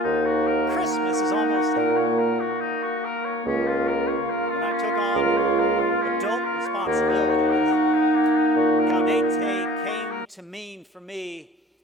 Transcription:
<<
  \new Staff \with { instrumentName = "Flute" } { \time 4/4 \key ees \dorian \tempo 4 = 70 ges''2.~ ges''8 r8 | \key bes \minor f''1 | ges''2.~ ges''8 r8 | }
  \new Staff \with { instrumentName = "Oboe" } { \time 4/4 \key ees \dorian ees'16 ges'16 bes'16 des''16 bes'16 ges'16 ees'16 ges'16 bes'16 des''16 bes'16 ges'16 ees'16 ges'16 bes'16 des''16 | \key bes \minor des'16 f'16 bes'16 des''16 bes'16 f'16 des'16 f'16 bes'16 des''16 bes'16 f'16 des'16 f'16 bes'16 des''16 | bes16 ees'16 ges'16 bes'16 ges'16 ees'16 bes16 ees'16 ges'16 bes'16 ges'16 ees'16 bes16 ees'16 ges'16 bes'16 | }
  \new Staff \with { instrumentName = "Clarinet" } { \time 4/4 \key ees \dorian ees'2.~ ees'8 r8 | \key bes \minor f'1 | ees'2.~ ees'8 r8 | }
  \new Staff \with { instrumentName = "French horn" } { \time 4/4 \key ees \dorian bes1 | \key bes \minor bes2.~ bes8 r8 | bes1 | }
  \new Staff \with { instrumentName = "Bassoon" } { \clef bass \time 4/4 \key ees \dorian ees,4 r4 bes,4 r4 | \key bes \minor des,4 r4 des,4 r4 | ees,4 r4 bes,4 r4 | }
>>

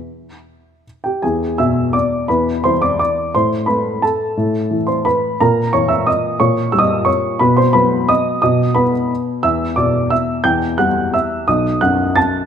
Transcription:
<<
  \new Staff \with { instrumentName = "Grand piano" } { \time 3/4 \key e \minor \tempo 4 = 174 e''2 r8 <g' g''>8 | <gis' gis''>4 <e'' e'''>4 <d'' d'''>4 | <b' b''>4 <c'' c'''>8 <d'' d'''>8 <d'' d'''>4 | <c'' c'''>4 <b' b''>4 <a' a''>4~ |
<a' a''>4. <c'' c'''>8 <b' b''>4 | <ais' ais''>4 <cis'' cis'''>8 <e'' e'''>8 <dis'' dis'''>4 | <cis'' cis'''>4 e'''16 <dis'' dis'''>8. <cis'' cis'''>4 | <b' b''>8 <c'' c'''>8 <b' b''>4 <dis'' dis'''>4 |
<dis'' dis'''>4 <b' b''>8 r4. | <e'' e'''>4 <d'' d'''>4 <e'' e'''>4 | <g'' g'''>4 <fis'' fis'''>4 <e'' e'''>4 | <dis'' dis'''>4 <fis'' fis'''>4 <a'' a'''>4 | }
  \new Staff \with { instrumentName = "Grand piano" } { \clef bass \time 3/4 \key e \minor r2. | e,4 b,2 | e,4 e2 | a,4 a2 |
a,4 e2 | ais,4 e2 | ais,4 g2 | b,4 fis2 |
b,4 b2 | e,4 b,2 | e,4 g2 | b,,4 fis,2 | }
>>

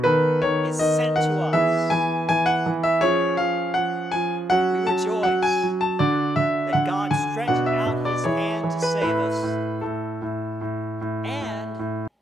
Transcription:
<<
  \new Staff \with { instrumentName = "Grand piano" } { \time 4/4 \key a \major \tempo 4 = 80 << { b'8 cis''8 dis''8 fis''8 e''8 gis''8 gis''16 fis''8 e''16 | cis''8 eis''8 fis''8 gis''8 fis''8 a''8 fis''16 gis''8 a''16 | d''8 e''8 fis''8 gis''8 fis''16 e''8 d''16 cis''8. b'16 | b'4 a'2~ a'8 r8 | } \\ { <b a'>2 <b gis'>2 | <cis' gis'>2 <cis' fis'>2 | <d' fis'>2 <d' fis'>4 <e' gis'>4 | <e' a'>1 | } >> }
  \new Staff \with { instrumentName = "Grand piano" } { \clef bass \time 4/4 \key a \major dis8 dis8 dis8 dis8 e8 e8 e8 e8 | eis8 eis8 eis8 eis8 fis8 fis8 fis8 fis8 | d8 d8 d8 d8 b,8 b,8 e8 e8 | a,8 a,8 a,8 a,8 a,8 a,8 a,8 a,8 | }
>>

